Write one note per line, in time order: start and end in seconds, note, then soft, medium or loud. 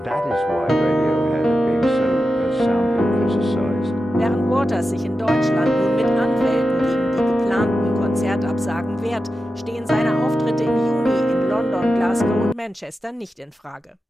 0.00 0.62 G3 medium
0.00 0.50 F4 medium
0.00 0.69 G#4 medium
0.00 0.31 B4 medium
0.11 0.28 D5 soft
0.11 0.28 B5 medium
0.31 0.48 B4 medium
0.31 0.48 G5 medium
0.50 0.85 F4 soft
0.50 0.85 D5 medium
0.68 1.18 C3 soft
0.68 1.19 D#3 soft
0.68 1.19 A#3 medium
0.68 1.47 D#4 loud
1.44 1.80 A#3 medium
1.83 2.62 C4 loud
2.60 2.99 A#3 medium
2.98 4.10 G2 medium
2.98 4.10 F3 soft
2.98 4.86 G#3 medium
2.98 4.10 B3 medium
4.14 4.48 G2 medium
4.14 4.48 F3 soft
4.14 4.49 B3 medium
5.28 7.55 C3 medium
5.28 7.56 D#3 soft
5.28 6.02 A#3 medium
5.28 5.68 D#4 loud
5.66 6.06 C4 loud
6.03 6.44 A#3 medium
6.41 6.78 C4 loud
6.79 7.20 C4 medium
7.18 7.59 A#3 medium
7.57 8.10 G2 medium
7.57 8.11 F3 soft
7.57 9.46 G#3 medium
7.61 8.11 B3 medium
9.89 11.01 C3 medium
9.89 11.01 D#3 soft
9.89 10.65 A#3 medium
9.89 10.69 D#4 loud
10.67 11.06 A#3 medium
11.05 11.84 C4 medium
11.82 12.22 A#3 medium
12.20 12.52 G2 medium
12.20 12.52 F3 medium
12.20 12.52 G#3 medium
12.20 12.52 B3 medium